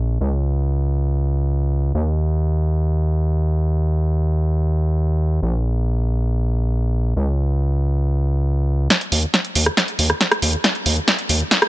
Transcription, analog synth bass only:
0.00 0.19 A#1 medium
0.21 1.92 C#2 medium
1.95 5.40 D#2 medium
5.42 7.14 A#1 medium
7.16 8.88 C#2 medium
9.12 9.26 D#2 medium
9.55 9.69 D#2 medium
9.99 10.12 D#2 medium
10.42 10.56 D#2 medium
10.86 10.99 D#2 loud
11.29 11.43 D#2 medium

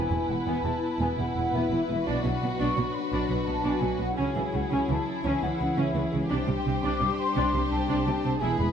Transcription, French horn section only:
0.00 2.02 B3 soft
0.00 2.03 E4 soft
2.06 5.21 F#3 soft
2.06 4.15 D4 soft
4.17 6.30 C#4 soft
5.22 6.29 E3 soft
6.30 8.41 G3 soft
6.30 8.41 D4 medium
8.39 8.72 G#3 soft
8.39 8.72 E4 medium

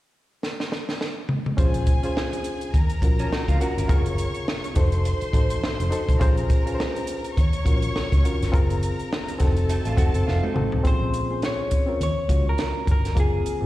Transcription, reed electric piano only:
1.57 1.96 C#4 loud
1.57 1.97 F4 medium
1.57 1.97 G#4 medium
1.57 1.97 C5 loud
2.03 2.74 C#4 medium
2.03 2.74 F4 medium
2.03 2.74 G#4 medium
2.03 2.75 C5 medium
3.02 3.53 C#4 medium
3.02 3.54 F4 medium
3.02 3.54 F#4 medium
3.02 3.55 A#4 medium
3.59 3.85 C#4 medium
3.59 3.86 F4 medium
3.59 3.86 F#4 medium
3.59 3.87 A#4 medium
3.88 4.65 C3 medium
3.88 4.65 F4 medium
3.88 4.66 G#4 medium
3.88 4.66 A#4 loud
4.75 5.26 D#4 medium
4.75 5.27 F#4 medium
4.75 5.27 A4 medium
4.75 5.28 C5 medium
5.33 5.84 D#4 medium
5.33 5.85 F#4 medium
5.33 5.85 A4 medium
5.33 5.86 C5 medium
5.90 6.17 D#4 medium
5.90 6.17 F#4 medium
5.90 6.18 A4 medium
5.90 6.18 C5 medium
6.19 6.59 C#4 loud
6.19 6.59 F4 loud
6.19 6.60 G#4 loud
6.19 6.60 C5 loud
6.66 7.37 C#4 medium
6.66 7.37 F4 medium
6.66 7.37 G#4 medium
6.66 6.73 B4 medium
6.75 7.41 C5 medium
7.65 8.16 C#4 medium
7.65 8.17 F4 medium
7.65 8.17 F#4 medium
7.65 8.17 A#4 medium
8.23 8.49 C#4 medium
8.23 8.49 F4 medium
8.23 8.50 F#4 medium
8.23 8.50 A#4 medium
8.52 9.29 C4 medium
8.52 9.29 F4 medium
8.52 9.30 G#4 medium
8.52 9.30 A#4 loud
9.39 9.90 C4 medium
9.39 9.91 D#4 medium
9.39 9.91 F#4 medium
9.39 9.92 A4 medium
9.97 10.48 C4 medium
9.97 10.49 D#4 medium
9.97 10.49 F#4 medium
9.97 10.49 A4 medium
10.54 10.81 C4 medium
10.54 10.81 D#4 medium
10.54 10.81 F#4 medium
10.54 10.82 A4 medium
10.83 11.23 C4 medium
10.83 11.23 C#4 medium
10.83 11.23 F4 medium
10.83 11.24 G#4 medium
11.29 11.78 A#3 medium
11.29 11.79 C#4 medium
11.29 11.79 F4 soft
11.29 11.79 G#4 medium
11.86 12.00 C4 medium
11.86 12.00 C#4 medium
11.86 12.01 F4 medium
11.86 12.01 A#4 medium
12.28 13.06 A#3 medium
12.28 13.06 C#4 medium
12.28 13.06 F4 medium
12.28 13.07 F#4 medium
13.15 13.55 A#3 medium
13.15 13.55 C4 medium
13.15 13.55 F4 medium
13.15 13.56 G#4 medium
13.60 13.65 A#3 medium
13.60 13.65 C4 soft
13.60 13.65 F4 medium

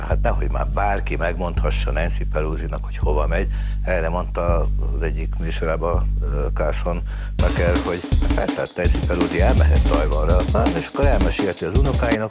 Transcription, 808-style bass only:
0.00 0.10 G1 medium
0.12 1.55 G1 medium
1.57 3.01 G1 medium
3.03 4.47 G1 medium
4.48 5.92 G1 medium
5.94 7.38 G1 medium
7.39 7.48 G1 loud
8.12 8.28 D1 loud
8.30 8.39 G1 loud
8.85 8.94 G1 loud
9.39 9.56 A#1 medium
9.57 9.77 D2 loud
9.76 10.29 G1 loud
10.30 10.39 G1 loud
11.03 11.19 D1 medium
11.21 11.30 G1 loud
11.75 11.84 G1 loud

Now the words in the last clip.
Hát nehogy már bárki megmondhassa Nancy Pelosi-nak, hogy hova megy. Erre mondta az egyik műsorában Carson Tucker, hogy hát persze, hát Nancy Pelosi elmehet Tajvanra, hát, és akkor elmesélti az unokáinak,